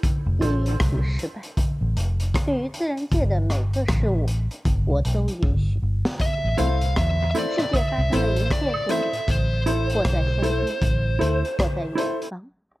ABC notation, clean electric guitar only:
X:1
M:4/4
L:1/8
Q:"Swing 16ths" 1/4=78
K:Am
V:1 name="Clean electric guitar"
z [FAc] z6 | z8 | z [EAc] z [EAc] z [EAc] z [EAc] | z [EAc] z [EAc] z [EAc] z [EAc] |]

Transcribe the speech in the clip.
也允许失败。对于自然界的每个事物，我都允许。世界发生的一切事情，或在身边，或在远方，